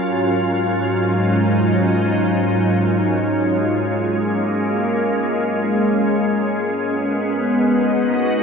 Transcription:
Already playing: F#3 C#4 F4 G#4 A#4
0.04 G#2
0.74 D#4
3.22 G#3
3.93 A#3
6.78 B3
7.64 D#4
7.82 F#4

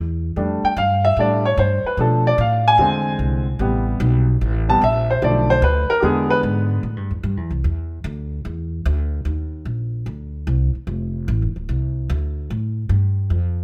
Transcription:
Already playing: E2
0.36 F2 G3 A3 D4
0.63 G5, muted upright bass stroke
0.77 G2 F5
1.05 E5
1.17 A2 G3 A3 D4 D5
1.46 C#5
1.57 G2 C5
1.84 B4, muted upright bass stroke
1.97 B2 F3 A3 D4 A4
2.27 D5
2.38 A2 F5
2.68 G#5
2.78 E2 D3 G#3 C4
3.19 C2
3.59 A1 C3 G3 B3
4.00 B1
4.41 A1
4.69 C3 G3 B3 A5
4.81 A#1 E5
5.10 C5
5.22 B1 D3 F3 A3 D5
5.50 C5
5.62 D2 B4
5.90 A#4
6.00 E2 D3 G#3 B3 G4
6.05 G#4
6.30 B4
6.43 G#2
6.83 A2
6.96 G2
7.11 E2
7.23 G2
7.37 E2
7.50 C2
7.64 E2
8.04 D2
8.45 E2
8.85 D2
9.25 D#2
9.65 A#1
10.06 D2
10.47 C2
10.75 muted upright bass stroke
10.87 F1
11.28 A1
11.42 F1
11.56 D1
11.69 C2
12.10 D2
12.50 A2
12.89 G2
13.30 F2

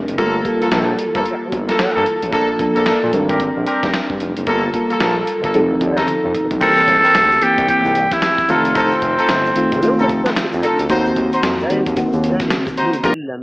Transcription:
Already playing: G3 C4 D4 A#4
0.08 F#1, closed hi-hat
0.18 G1 G3 A#3 F4 A4, kick, closed hi-hat
0.45 G3 A#3 F4 A4, kick, closed hi-hat
0.61 A#1 A#3 F4 A4, closed hi-hat
0.71 A#1 A#3 F4 A4, snare, closed hi-hat
0.99 closed hi-hat
1.14 G1 A#3 F4 A4, kick, closed hi-hat
1.26 closed hi-hat
1.52 G1, kick, closed hi-hat
1.68 A#3 F4 A4, snare, closed hi-hat
1.79 snare, closed hi-hat
1.95 G2 A#3 F4 A4
2.06 closed hi-hat
2.22 A1, closed hi-hat
2.32 A#1 F3 A#3 D4 A4, kick, closed hi-hat
2.59 F3 A#3 D4 A4, kick, closed hi-hat
2.76 A#1 A#3 D4 A4, closed hi-hat
2.86 A#2 A#3 D4 A4, snare, closed hi-hat
3.03 A#2
3.13 G#1 G3 C4 D4 A#4, closed hi-hat
3.29 C4 D4 G4 A#4, kick, closed hi-hat
3.40 kick, closed hi-hat
3.57 A#1
3.66 C4 D4 G4 A#4, closed hi-hat
3.83 F1, kick, snare, closed hi-hat
3.94 snare, closed hi-hat
4.10 G1, kick
4.20 F1, closed hi-hat
4.37 F#1, closed hi-hat
4.47 G1 G3 A#3 F4 A4, kick, closed hi-hat
4.74 G3 A#3 F4 A4, kick, closed hi-hat
4.90 A#1 A#3 F4 A4, closed hi-hat
5.00 A#1 A#3 F4 A4, snare, closed hi-hat
5.27 closed hi-hat
5.43 G1 A#3 F4 A4, kick, closed hi-hat
5.54 F1 F3 C4 D#4 A4, closed hi-hat
5.81 D#2, kick, closed hi-hat
5.97 D#4 F4 A4, snare, closed hi-hat
6.08 closed hi-hat, high tom
6.25 F2
6.34 closed hi-hat, mid tom
6.51 B1, closed hi-hat, floor tom
6.61 C2 E3 A#3 C4 E4 F#4 A4 A#4, kick, closed hi-hat, crash, shaker
6.68 G4
6.77 shaker
6.88 C2, kick, closed hi-hat
7.04 C4 E4 A#4, closed hi-hat, shaker
7.15 D2, snare, closed hi-hat, shaker
7.31 shaker
7.41 E3 A#3 C4 G4, closed hi-hat
7.58 C2, kick, closed hi-hat, shaker
7.68 C2 E3 A#3 C4 G4, kick, closed hi-hat, shaker
7.85 C2, shaker
7.95 closed hi-hat, shaker
8.11 E4, kick, snare, closed hi-hat, shaker
8.22 snare, closed hi-hat, shaker
8.38 kick, shaker
8.48 F1 D#3 A3 C4 D#4 F4 A4, closed hi-hat, shaker
8.65 closed hi-hat, shaker
8.75 C4 D#4 F4 A4, kick, closed hi-hat, shaker
8.92 shaker
9.02 F1, kick, closed hi-hat
9.18 D#4 F4 A4, closed hi-hat, shaker
9.29 G1, snare, closed hi-hat, shaker
9.45 shaker
9.55 D#3 A3 C4 F4, closed hi-hat
9.72 F1, kick, closed hi-hat, shaker
9.82 D#3 A3 C4 F4, closed hi-hat, shaker
9.99 F1 D#4 F4 A4, shaker
10.09 kick, closed hi-hat, shaker
10.26 snare, closed hi-hat, shaker
10.36 snare, closed hi-hat, shaker
10.52 F2, shaker
10.63 D#4 F4 A4, closed hi-hat, shaker
10.79 D2, closed hi-hat, shaker
10.89 D#2 D#3 A#3 C4 D#4 F#4 C5, kick, closed hi-hat, shaker
11.05 shaker
11.16 D#2, kick, closed hi-hat
11.32 D#4 F#4 C5, closed hi-hat, shaker
11.43 F2, snare, closed hi-hat, shaker
11.59 shaker
11.70 D#3 A#3 C4 F#4, closed hi-hat
11.86 D#2, kick, closed hi-hat, shaker
11.96 D#2 D#3 A#3 C4 F#4, kick, closed hi-hat, shaker
12.13 D#2, shaker
12.23 closed hi-hat, shaker
12.40 kick, snare, closed hi-hat, shaker
12.50 snare, closed hi-hat, shaker
12.67 kick, shaker
12.77 D#4 F#4 C5, closed hi-hat, shaker
12.93 closed hi-hat, shaker
13.03 G1 F3 A#3 D4 F4 G4 A#4, kick, closed hi-hat, shaker

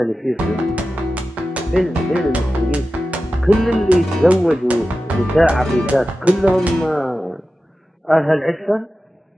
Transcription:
0.39 E2 E3 G3 B3 E4 F#4, cajon bass
0.58 B3 E4 F#4
0.68 B1
0.78 B1 G3 B3 E4 F#4, cajon slap, clap
0.98 B3 E4 F#4
1.17 muted nylon-string guitar stroke, clap
1.37 E3 B3 E4 F#4, clap
1.57 cajon slap, clap
1.66 B1
1.76 E3, clap
1.95 E2 E3 G3 B3 E4 F#4, cajon bass
2.15 B3 E4 F#4
2.25 B1
2.34 B1 G3 B3 E4 F#4, cajon slap, clap
2.54 B3 E4 F#4
2.74 muted nylon-string guitar stroke, clap
2.93 E3 B3 E4 F#4, cajon slap, clap
3.13 cajon slap, clap
3.23 B1
3.33 C2, clap
3.52 B1 B2 F#3 B3 D#4 F#4, cajon bass, clap
3.72 B3 D#4 F#4
3.82 F#2
3.91 F#2 B3 D#4 F#4, cajon slap, clap
4.02 F#3 B3 D#4 F#4
4.07 F#3 B3 D#4 F#4
4.11 B2 F#3 B3 D#4 F#4
4.31 muted nylon-string guitar stroke, clap
4.51 B2
4.70 F#3 B3 D#4 F#4, cajon slap, clap
4.81 F#2
4.90 B2 B3 D#4 F#4, clap
5.10 G1 B2 G3 A3 D4 G4, cajon bass, clap
5.30 A3 D4 G4
5.39 D2
5.49 D2 A3 D4 G4, cajon slap, clap
5.60 G3 A3 D4 G4
5.65 G3 A3 D4 G4
5.69 B2 G3 A3 D4 G4
5.88 B1, muted nylon-string guitar stroke, cajon slap, clap
6.08 B2, cajon bass, clap
6.27 F#3 B3 D#4 F#4, clap
6.38 F#2
6.47 B2 B3 D#4 F#4, cajon bass
6.53 F#3 B3 D#4 F#4
6.58 F#3 B3 D#4 F#4
6.62 F#3 B3 D#4 F#4
6.66 B1 B2 F#3 B3 D#4 F#4, cajon bass, clap

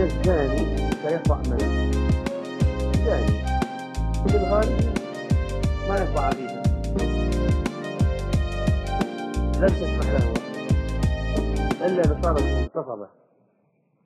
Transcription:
Already playing: A1 C3 D#3 A3 C4 D#4 G4 C5
0.10 closed hi-hat
0.23 D#5, kick, closed hi-hat
0.56 A3 D4 D#4 G4, closed hi-hat
0.77 G5, closed hi-hat
0.92 snare, closed hi-hat
1.09 closed hi-hat
1.25 C2, kick, closed hi-hat
1.44 closed hi-hat
1.57 C#2 C3 F3 G#3 C4 D#4 D#5, closed hi-hat
1.63 F4
1.93 C5, closed hi-hat
2.09 C2, kick, closed hi-hat
2.26 C#5, snare, closed hi-hat
2.44 D#5, closed hi-hat
2.60 C2 C5, kick, snare, closed hi-hat
2.80 closed hi-hat
2.94 D#5, kick, closed hi-hat
3.27 kick, closed hi-hat
3.45 G5, closed hi-hat
3.62 snare, closed hi-hat
3.79 closed hi-hat
3.95 A1, closed hi-hat
4.14 closed hi-hat
4.25 C3 D3 G3 A#3 C4 D4, kick
4.29 A#1 F4 F5, closed hi-hat
4.62 C5, closed hi-hat
4.79 G1, kick, closed hi-hat
4.96 D5, snare, closed hi-hat
5.14 D#5, closed hi-hat
5.30 G1 C5, kick, closed hi-hat
5.49 closed hi-hat
5.63 D5, kick, closed hi-hat
5.97 closed hi-hat
6.15 F5, closed hi-hat
6.32 snare, closed hi-hat
6.49 closed hi-hat
6.64 A1, kick, closed hi-hat
6.84 closed hi-hat
6.95 A#1 D3 F3 G3 A#3 F4 D#5, closed hi-hat
7.01 F4
7.32 C5, closed hi-hat
7.49 G1, kick, closed hi-hat
7.66 D5, snare, closed hi-hat
7.84 D#5, closed hi-hat
7.99 G1 C5, kick, closed hi-hat
8.19 closed hi-hat
8.32 D#5, kick, closed hi-hat
8.52 closed hi-hat
8.67 kick, closed hi-hat
8.87 G5, closed hi-hat
8.99 G3 A#3 D4 F4, snare, closed hi-hat
9.18 closed hi-hat
9.34 B1, closed hi-hat
9.54 closed hi-hat
9.64 C3 D#3 A3 C4 D#4, kick
9.68 C2 G4 D#5, closed hi-hat
10.02 C5, closed hi-hat
10.18 A1, kick, closed hi-hat
10.35 D5, snare, closed hi-hat
10.54 D#5, closed hi-hat
10.69 A1 C5, kick, closed hi-hat
10.89 closed hi-hat
11.02 D#5, kick, closed hi-hat
11.35 A3 D4 D#4 G4, closed hi-hat
11.55 G5, closed hi-hat
11.71 snare, closed hi-hat
11.88 closed hi-hat
12.04 C2, kick, closed hi-hat
12.23 closed hi-hat
12.36 C#2 C3 F3 G#3 C4 D#4 D#5, closed hi-hat
12.42 F4

